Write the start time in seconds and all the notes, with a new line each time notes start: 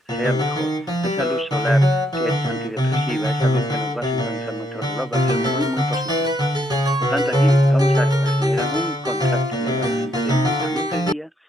0.09 A#2
0.24 C3
0.40 D3
0.56 D#3
0.87 F3
1.04 G3
1.19 E3
1.51 D3
1.66 C#3
1.82 F#3
2.13 E3
2.29 D3
2.44 A#2
2.77 C3
2.92 D3
3.09 D#3
3.25 D3
3.40 C3
3.55 A#2
3.70 D3
4.02 C3
4.18 A#2
4.82 D3
5.13 C3 F4
5.28 A#2 G4
5.44 C3 A4
5.61 A#4
5.77 D3
5.93 C5
6.08 E3 D5
6.25 B4
6.39 D3
6.55 A4
6.70 C#3 G#4
6.86 C#5
7.02 B2
7.17 B4
7.33 C#3 A4
7.48 F4
7.79 G4
7.95 A4
8.11 A#4
8.26 A4
8.42 G4
8.58 D3 F4
8.74 A4
9.05 G4
9.20 C3 F4
9.52 A#2
9.67 C3
9.82 A#2 G4
10.14 A#2 F4
10.29 C3 D#4
10.45 D3 F4
10.60 D#3
10.76 G4
10.92 F3
11.07 G3 A4